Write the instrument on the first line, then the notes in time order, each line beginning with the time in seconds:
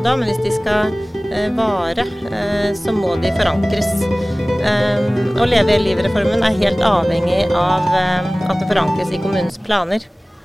nylon-string guitar
Already playing: B2
0.08 A4
0.28 A4
0.38 A4
0.49 A4
0.60 E2
0.71 G4
0.83 G4
0.92 G4
1.14 G4
1.24 G4
1.36 G4
1.47 B3
1.58 G4
1.67 G4
1.78 G4
2.00 G4
2.11 G4
2.22 G4
2.30 E3
2.42 G4
2.52 G4
2.63 G4
2.85 G4
2.96 G4
3.06 G4
3.14 E2
3.24 E5
3.36 E5
3.44 E5
3.54 G3
3.63 E5
3.71 E5
3.81 E5
3.91 G3
4.01 B4
4.11 B4
4.21 B4
4.29 C3
4.39 B4
4.48 B4
4.59 B4
4.68 B2
4.79 C5
4.88 C5
4.96 C5
5.07 B2
5.16 G4
5.25 G4
5.35 G4
5.42 E2
5.52 A4
5.61 A4
5.70 A4
5.78 A3
5.87 B4
5.97 B4
6.06 B4
6.14 A3
6.24 C5
6.34 C5
6.43 C5
6.53 F#3
6.61 C5
6.69 C5
6.78 C5
6.88 E3
6.95 C5
7.03 C5
7.14 C5
7.22 E3
7.30 C5
7.40 C5
7.50 C5
7.60 D#3
7.69 A5
7.77 A5
7.86 A5
7.98 F#3
8.05 G5
8.16 G5
8.25 G5
8.34 F#3
8.41 F#5
8.52 F#5
8.62 F#5
8.70 G4
8.78 A5
8.87 A5
8.96 A5
9.06 B4
9.14 G5
9.22 G5
9.33 G5
9.41 F#3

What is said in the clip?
og da. Men hvis de skal uh, vare, uh, så må de forankres. Um, og Leve livet-reformen er helt avhengig av uh, at den forankres i kommunens planer.